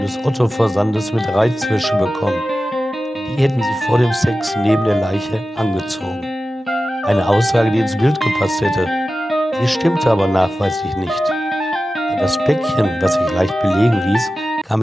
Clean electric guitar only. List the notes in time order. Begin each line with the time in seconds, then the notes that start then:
0.08 C4
0.51 C4
0.96 D#4
1.18 G4
1.41 D#4
1.62 C4
1.84 G4
2.06 D#4
2.27 D#4
2.49 D4
2.72 C4
2.93 D#4
3.15 D#4
3.38 C4
3.59 C4
3.81 D#4
4.03 F4
4.25 D#4
4.47 G4
4.91 F4
5.14 D#4
5.35 D#4
5.57 F4
5.79 D#4
6.01 C4
6.23 C4
6.67 C4
7.11 D#4
7.32 G4
7.55 D#4
7.77 C4
7.99 G4
8.21 D#4
8.43 D#4
8.65 D4
8.87 C4
9.08 D#4
9.30 D#4
9.53 C4
9.75 C4
9.97 D#4
10.19 F4
10.41 D#4
10.63 G4
11.07 F4
11.29 D#4
11.52 D#4
11.73 F4
11.95 D#4
12.18 C4
12.40 C4
12.84 C4
13.27 D#4
13.49 G4
13.70 D#4
13.92 C4
14.14 G4
14.36 D#4
14.58 D#4